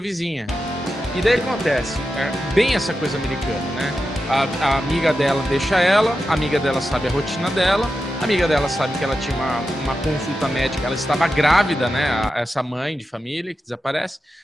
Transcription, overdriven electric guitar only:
0.50 F4 F5
0.86 E4 E5
1.03 D4 D5
1.23 C4 C5
1.59 E4 E5
1.78 E4 E5
3.43 F4 F5
3.79 E4 E5
3.97 D4 D5
4.17 C4 C5
4.52 E4 E5
4.69 E4 E5
6.54 F4 F5
6.91 A4 A5
7.09 C5 C6
7.64 B4 B5
8.20 A4 A5
8.56 G4 G5
8.76 G4 G5
9.31 F4 F5
9.69 E4 E5
9.87 D4 D5
10.07 E4 E5
10.42 D4 D5
10.59 C4 C5

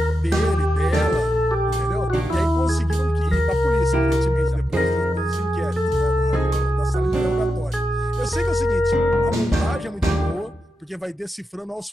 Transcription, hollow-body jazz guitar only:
0.93 D#3 A#3 D4 G4
2.13 D#3 A#3 D4 G4
3.93 A#3 E4 G4
4.73 F3 C4 D#4 G#4
6.33 F3 C4 D#4 G#4
7.13 G#3 C4 D4
8.92 G#3 C4 D4
9.52 D#3 G3 A#3 D4
10.02 D#3 G3 A#3 D4

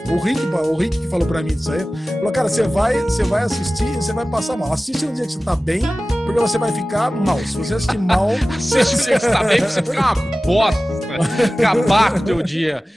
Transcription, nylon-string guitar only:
0.08 G#4
0.37 A#4
2.07 C#5
2.94 A#4
3.50 G#4
3.80 G#4
4.38 D#4
5.83 F#4
5.99 G#4
6.11 A#4
6.41 G#4
8.71 A#4
8.87 C#5
9.01 D#5
10.17 C#5
10.32 D#5
10.60 D#5
10.74 C#5
11.02 G#4

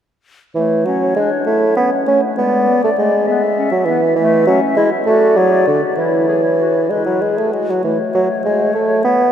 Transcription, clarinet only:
0.56 A3
0.86 C#4
1.17 D4
1.47 E4
1.77 C#4
2.07 A3
2.38 G#3
2.69 B3
2.98 A3
3.29 B3
3.58 C#4
3.88 B3
4.18 A3
4.47 C#4
4.77 E4
5.06 F#4
5.37 G#4
5.67 F#4
5.97 E4
6.28 G#4
6.60 F#4
6.92 E4
7.22 G#4
7.52 F#4
7.84 A3

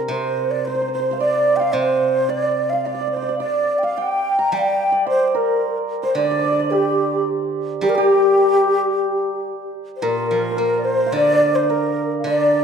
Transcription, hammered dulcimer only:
Already playing: G4 A#4 C5
0.11 C5
0.67 C5
0.75 C5
0.81 C5
0.88 C5
0.95 C5
0.99 C5
1.11 C5 F5
1.20 D5
1.57 G5
1.61 F5
1.73 C5
2.29 D5
2.73 F5
2.86 D5
2.95 D5
3.01 D5
3.07 D5
3.16 D5
3.22 D5
3.29 D5
3.40 D5
3.83 F5
3.98 G5
4.39 A#5
4.53 G5
4.92 D5
5.07 C5
5.35 A#4
6.03 C5
6.18 D5
6.24 D5
6.31 D5
6.39 D5
6.45 D5
6.52 D5
6.60 D5
6.72 G4
7.82 G4 A#4
7.98 G4
10.02 A#4
10.51 C5
10.57 A#4
11.06 F5
11.16 D5
11.70 A#4
12.27 D5

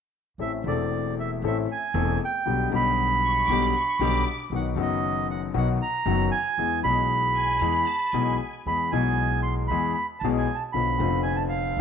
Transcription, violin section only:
3.24 C#6
3.48 D6
3.62 B5
3.76 C#6
4.01 D6
7.36 G#5
7.61 B5
7.88 A5
8.14 G#5

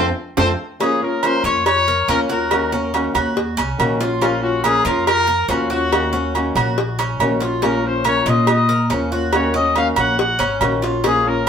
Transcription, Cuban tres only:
0.37 C4 F4 A4
0.80 C#4
1.24 A#4
1.44 F4
1.88 A#4
2.08 C#4
2.29 F#4
2.72 C#4
3.15 F#4
3.57 C#4
4.01 F4
4.21 C#4
4.64 A#4
4.85 F4
5.27 A#4
5.49 C#4
5.70 F#4
6.13 C#4
6.56 F#4
6.99 C#4
7.40 F4
7.62 C#4
8.04 A#4
8.26 F4
8.69 A#4
8.90 C#4
9.12 F#4
9.54 C#4
9.96 F#4
10.39 C#4
10.82 F4
11.04 C#4

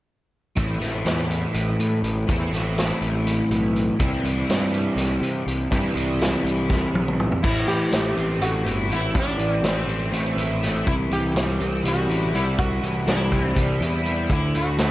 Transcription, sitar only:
7.43 E4
7.68 G4
8.42 F#4
8.93 E4
9.19 D4
9.68 C4
10.87 E4
11.13 G4
11.88 F#4
12.35 E4
12.59 F#4
13.08 E4
14.32 E4
14.57 F#4

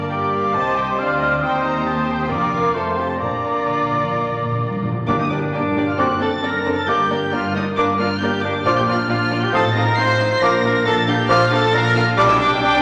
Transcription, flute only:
Already playing: D6
0.11 D6
0.99 F6
1.42 D#6
2.31 D6
2.75 C6
3.20 D6
5.08 D6
5.99 D6
6.89 D6
7.77 D6
8.66 D6
9.54 D#6
10.43 D6
11.29 D6
12.18 D6

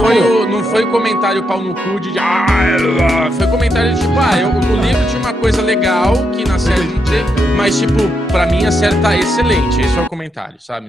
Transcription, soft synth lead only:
0.03 A#5
0.34 B5
0.54 C#6
3.41 E5
3.71 F#5
4.02 G#5
4.33 F#5
4.94 D#5
5.24 D#5
8.30 E5
8.60 F#5
8.90 G#5
9.21 A#5
9.82 G#5

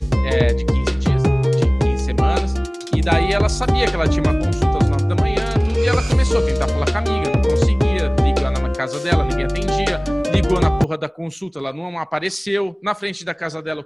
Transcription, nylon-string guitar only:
0.12 C5
0.30 A#4
0.68 C5
1.05 G4
1.24 G#4
1.44 A#4
1.62 C5
1.81 G#4
2.18 G4
2.55 F4
3.12 G4
3.30 F4
3.68 G4
4.07 D4
4.24 D#4
4.43 F4
4.62 G4
4.80 F4
5.18 G4
5.56 G#4
5.74 A#4
6.12 C5
6.31 A#4
6.68 C5
7.05 G4
7.24 G#4
7.44 A#4
7.62 C5
7.81 G#4
8.18 G4
8.55 F4
9.12 G4
9.30 F4
9.68 G4
10.07 D4
10.24 D#4
10.43 F4
10.62 G4
10.81 F4

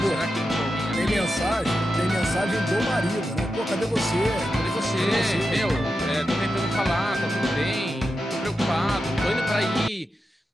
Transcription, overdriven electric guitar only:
Already playing: A2 E3 A3 C4 E4
0.21 E3 A3 C4 E4
0.35 A3 C4 E4
0.49 A2 E3 A3 C4 E4
0.93 muted overdriven electric guitar stroke
1.21 A3 C4 E4
1.36 E3 A3 C4 E4
1.52 muted overdriven electric guitar stroke
1.65 A2 E3 A3 C4 E4
1.95 E3 A3 C4 E4
2.09 A3 C4 E4
2.23 A2 E3 A3 C4 E4
2.53 E3 A3 C4 E4
2.67 A3 C4 E4
2.81 A2 E3 A3 C4 E4
3.25 muted overdriven electric guitar stroke
3.54 A3 C4 E4
3.68 E3 A3 C4 E4
3.83 muted overdriven electric guitar stroke
3.97 A2 E3 A3 C4 E4
4.26 E3 A3 C4 E4
4.40 A3 C4 E4
4.55 C3 E3 G3 C4 E4
4.83 E3 G3 C4 E4
4.98 G3 C4 E4
5.12 C3 E3 G3 C4 E4
5.56 muted overdriven electric guitar stroke
5.85 G3 C4 E4
5.99 E3 G3 C4 E4
6.13 muted overdriven electric guitar stroke
6.28 C3 E3 G3 C4 E4
6.57 E3 G3 C4 E4
6.72 G3 C4 E4
6.86 C3 E3 G3 C4 E4
7.14 E3 G3 C4 E4
7.28 G3 C4 E4
7.43 C3 E3 G3 C4 E4
7.88 muted overdriven electric guitar stroke
8.17 G3 C4 E4
8.31 E3 G3 C4 E4
8.45 muted overdriven electric guitar stroke
8.59 C3 E3 G3 C4 E4
8.89 E3 G3 C4 E4
9.04 G3 C4 E4
9.19 A2 E3 A3 C4 E4
9.47 E3 A3 C4 E4
9.63 A3 C4 E4
9.77 A2 E3 A3 C4 E4

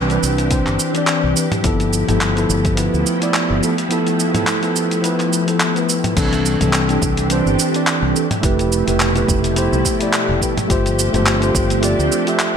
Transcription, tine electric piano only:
0.09 E3 C4 D4
0.13 B4
0.49 E3 C4 D4 C5
0.94 E3 C4 D4 D5
1.34 E3 C4 D4 B4
1.62 F3 B3 E4 A4
2.07 F3 B3 E4 A4
2.35 F3 B3 E4 A4
2.75 F3 B3 E4 B4
3.19 F3 B3 E4 D5
3.60 F3 B3 E4
3.64 A4
3.89 F3 B3 E4 A4
4.32 F3 B3 E4 A4
4.61 F3 B3 E4 A4
5.02 F3 B3 E4
5.06 B4
5.46 F3 B3 E4 A4
5.74 F3 B3 E4 B4
6.15 E3 C4 D4 A4
6.59 E3 C4 D4 A4
6.88 E3 C4 D4 A4
7.28 E3 C4 D4
7.32 C5
7.72 E3 C4 D4 D5
8.13 E3 C4 D4 A4
8.41 A3 E4 G4 B4
8.85 A3 E4 G4 B4
9.14 A3 E4 G4 B4
9.55 A3 E4 G4 C5
9.99 A3 E4 G4 D5
10.40 A3 E4 G4 B4
10.68 A3 F4 G4 C5
11.12 A3 F4 G4 C5
11.40 A3 F4 G4 C5
11.81 A3 F4 G4
11.85 D5
12.25 A3 F4 G4
12.29 E5

